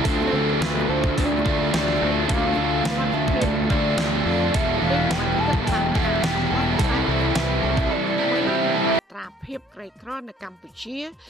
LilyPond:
<<
  \new Staff \with { instrumentName = "Soft synth lead" } { \time 4/4 \key d \dorian \tempo 4 = 107 a'4. c''8 d''4 d''8. r16 | f''4. e''8 d''4. d''8 | e''8 f''8 g''8 a''8 g''8 e''8 g''8. r16 | r4 e''4 d''4 e''4 | }
  \new Staff \with { instrumentName = "Clean electric guitar" } { \time 4/4 \key d \dorian a'4 b'8 a'8 a'4 g'8 a'8 | a'4 b'8 a'8 a'4 g'8 a'8 | a'4 b'8 a'8 a'4 g'8 a'8 | a'4 b'8 a'8 a'4 g'8 a'8 | }
  \new Staff \with { instrumentName = "Overdriven electric guitar" } { \time 4/4 \key d \dorian <d a d' f'>8 <a d' f'>8 <d a d' f'>4. <a d' f'>8 <d a d' f'>8 <a d' f'>8 | <d a d' f'>8 <a d' f'>8 <d a d' f'>4. <a d' f'>8 <d a d' f'>8 <a d' f'>8 | <e, b, e g b e'>8 <e g b e'>8 <e g b e'>4. <e g b e'>8 <e g b e'>8 <e g b e'>8 | <c e g c' e'>8 <g c' e'>8 <e g c' e'>4. <g c' e'>8 <e g c' e'>8 <g c' e'>8 | }
  \new Staff \with { instrumentName = "Overdriven electric guitar" } { \time 4/4 \key d \dorian <d a d' f'>2~ <d a d' f'>8 <d a d' f'>8 <d a d' f'>4 | <d a d' f'>2~ <d a d' f'>8 <d a d' f'>8 <d a d' f'>4 | <e, b, e g b e'>2~ <e, b, e g b e'>8 <e, b, e g b e'>8 <e, b, e g b e'>4 | <c e g c' e'>2~ <c e g c' e'>8 <c e g c' e'>8 <c e g c' e'>4 | }
  \new Staff \with { instrumentName = "Picked electric bass" } { \clef bass \time 4/4 \key d \dorian d,8 d,8 d,8 d,8 d,8 d,8 d,8 d,8 | d,8 d,8 d,8 d,8 d,8 d,8 d,8 f,8 | e,,8 e,,8 e,,8 e,,8 e,,8 e,,8 e,,8 e,,8 | c,8 c,8 c,8 c,8 r2 | }
  \new DrumStaff \with { instrumentName = "Drums" } \drummode { \time 4/4 <hho bd>4 <hho sn>8. bd16 <hho bd>8 bd8 <hho sn>16 sn8. | <hho bd>4 <hho sn>8. bd16 <hho bd>8 bd8 <hho sn>4 | <hho bd>4 <hho sn>8. bd16 <hho bd>8 <bd sn>8 <hho sn>16 sn8. | <hho bd>4 <hho sn>8. bd16 r4 r4 | }
>>